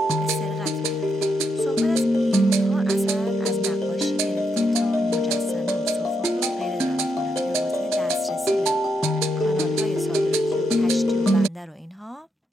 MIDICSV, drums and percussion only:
0, 0, Header, 1, 2, 480
1, 0, Start_track
1, 0, Tempo, 372439
1, 126, Time_signature, 12, 3, 24, 8
1, 14798, End_track
2, 0, Start_track
2, 0, Title_t, "Drums"
2, 135, Note_on_c, 9, 70, 56
2, 264, Note_off_c, 9, 70, 0
2, 373, Note_on_c, 9, 70, 83
2, 502, Note_off_c, 9, 70, 0
2, 857, Note_on_c, 9, 70, 66
2, 986, Note_off_c, 9, 70, 0
2, 1097, Note_on_c, 9, 70, 87
2, 1226, Note_off_c, 9, 70, 0
2, 1573, Note_on_c, 9, 70, 55
2, 1702, Note_off_c, 9, 70, 0
2, 1811, Note_on_c, 9, 70, 86
2, 1939, Note_off_c, 9, 70, 0
2, 2290, Note_on_c, 9, 70, 62
2, 2419, Note_off_c, 9, 70, 0
2, 2531, Note_on_c, 9, 70, 74
2, 2660, Note_off_c, 9, 70, 0
2, 3012, Note_on_c, 9, 70, 64
2, 3141, Note_off_c, 9, 70, 0
2, 3250, Note_on_c, 9, 70, 80
2, 3379, Note_off_c, 9, 70, 0
2, 3732, Note_on_c, 9, 70, 59
2, 3861, Note_off_c, 9, 70, 0
2, 3976, Note_on_c, 9, 70, 85
2, 4105, Note_off_c, 9, 70, 0
2, 4458, Note_on_c, 9, 70, 64
2, 4587, Note_off_c, 9, 70, 0
2, 4690, Note_on_c, 9, 70, 83
2, 4819, Note_off_c, 9, 70, 0
2, 5174, Note_on_c, 9, 70, 62
2, 5303, Note_off_c, 9, 70, 0
2, 5405, Note_on_c, 9, 70, 86
2, 5533, Note_off_c, 9, 70, 0
2, 5887, Note_on_c, 9, 70, 47
2, 6016, Note_off_c, 9, 70, 0
2, 6131, Note_on_c, 9, 70, 73
2, 6260, Note_off_c, 9, 70, 0
2, 6606, Note_on_c, 9, 70, 53
2, 6735, Note_off_c, 9, 70, 0
2, 6844, Note_on_c, 9, 70, 71
2, 6973, Note_off_c, 9, 70, 0
2, 7326, Note_on_c, 9, 70, 59
2, 7455, Note_off_c, 9, 70, 0
2, 7571, Note_on_c, 9, 70, 70
2, 7700, Note_off_c, 9, 70, 0
2, 8051, Note_on_c, 9, 70, 58
2, 8180, Note_off_c, 9, 70, 0
2, 8278, Note_on_c, 9, 70, 79
2, 8407, Note_off_c, 9, 70, 0
2, 8765, Note_on_c, 9, 70, 61
2, 8894, Note_off_c, 9, 70, 0
2, 9008, Note_on_c, 9, 70, 76
2, 9137, Note_off_c, 9, 70, 0
2, 9496, Note_on_c, 9, 70, 54
2, 9625, Note_off_c, 9, 70, 0
2, 9731, Note_on_c, 9, 70, 72
2, 9859, Note_off_c, 9, 70, 0
2, 10208, Note_on_c, 9, 70, 54
2, 10337, Note_off_c, 9, 70, 0
2, 10440, Note_on_c, 9, 70, 73
2, 10569, Note_off_c, 9, 70, 0
2, 10918, Note_on_c, 9, 70, 54
2, 11047, Note_off_c, 9, 70, 0
2, 11163, Note_on_c, 9, 70, 74
2, 11291, Note_off_c, 9, 70, 0
2, 11642, Note_on_c, 9, 70, 59
2, 11771, Note_off_c, 9, 70, 0
2, 11882, Note_on_c, 9, 70, 73
2, 12011, Note_off_c, 9, 70, 0
2, 12365, Note_on_c, 9, 70, 61
2, 12494, Note_off_c, 9, 70, 0
2, 12599, Note_on_c, 9, 70, 66
2, 12727, Note_off_c, 9, 70, 0
2, 13076, Note_on_c, 9, 70, 54
2, 13204, Note_off_c, 9, 70, 0
2, 13323, Note_on_c, 9, 70, 78
2, 13451, Note_off_c, 9, 70, 0
2, 13804, Note_on_c, 9, 70, 63
2, 13933, Note_off_c, 9, 70, 0
2, 14045, Note_on_c, 9, 70, 78
2, 14174, Note_off_c, 9, 70, 0
2, 14527, Note_on_c, 9, 70, 64
2, 14656, Note_off_c, 9, 70, 0
2, 14756, Note_on_c, 9, 70, 73
2, 14798, Note_off_c, 9, 70, 0
2, 14798, End_track
0, 0, End_of_file